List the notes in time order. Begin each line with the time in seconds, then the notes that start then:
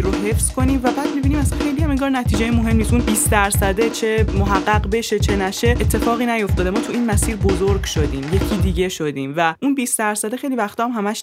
0.05 snare
0.13 snare, closed hi-hat
0.23 snare
0.31 kick, snare, closed hi-hat
0.50 closed hi-hat
0.60 kick, snare
0.68 snare, closed hi-hat
0.87 snare, closed hi-hat
0.97 snare
1.05 snare, closed hi-hat, open hi-hat
1.23 kick, closed hi-hat
1.33 snare
1.42 kick, closed hi-hat
1.52 snare
1.60 snare, closed hi-hat, open hi-hat
1.70 closed hi-hat
1.79 kick, closed hi-hat
1.97 closed hi-hat
2.15 closed hi-hat
2.25 kick
2.34 snare, closed hi-hat
2.44 snare, closed hi-hat
2.52 kick, closed hi-hat
2.63 snare
2.71 kick, closed hi-hat
2.81 snare, closed hi-hat
2.89 kick, closed hi-hat
2.99 snare
3.08 snare, closed hi-hat
3.18 snare
3.26 kick, snare, closed hi-hat
3.44 closed hi-hat
3.54 kick, snare
3.63 snare, closed hi-hat
3.81 snare, closed hi-hat
3.91 snare
4.00 snare, closed hi-hat, open hi-hat
4.18 kick, closed hi-hat
4.28 snare
4.36 kick, closed hi-hat
4.46 snare
4.55 snare, closed hi-hat, open hi-hat
4.65 closed hi-hat
4.73 kick, closed hi-hat
4.92 closed hi-hat
5.10 closed hi-hat
5.20 kick
5.29 snare, closed hi-hat
5.39 snare
5.47 closed hi-hat
5.57 snare
5.65 kick, closed hi-hat
5.75 snare, closed hi-hat
5.84 kick, closed hi-hat
5.94 snare
6.02 snare, closed hi-hat
6.12 snare
6.21 snare, closed hi-hat
6.39 closed hi-hat
6.49 kick, snare
6.57 snare, closed hi-hat
6.76 snare, closed hi-hat
6.86 snare
6.94 snare, closed hi-hat
7.04 closed hi-hat
7.12 kick, closed hi-hat
7.22 snare, closed hi-hat
7.31 closed hi-hat
7.41 kick, closed hi-hat
7.49 snare, closed hi-hat, open hi-hat
7.59 closed hi-hat
7.67 kick, snare, closed hi-hat
7.86 snare, closed hi-hat
7.96 kick, snare, closed hi-hat
8.04 snare, closed hi-hat
8.15 snare, closed hi-hat
8.23 snare, closed hi-hat
8.28 snare, closed hi-hat
8.33 kick, snare, closed hi-hat
8.37 snare, closed hi-hat
8.41 snare, closed hi-hat
8.51 snare, closed hi-hat
8.60 kick